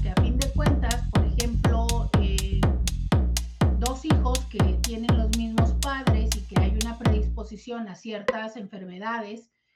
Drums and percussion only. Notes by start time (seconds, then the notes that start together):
0.17 kick
0.42 closed hi-hat
0.66 kick
0.91 closed hi-hat
1.15 kick
1.40 closed hi-hat
1.65 kick
1.89 closed hi-hat
2.14 kick
2.38 closed hi-hat
2.63 kick
2.88 closed hi-hat
3.12 kick
3.37 closed hi-hat
3.61 kick
3.86 closed hi-hat
4.10 kick
4.35 closed hi-hat
4.60 kick
4.84 closed hi-hat
5.09 kick
5.33 closed hi-hat
5.58 kick
5.83 closed hi-hat
6.07 kick
6.32 closed hi-hat
6.56 kick
6.81 closed hi-hat
7.05 kick
8.28 cross-stick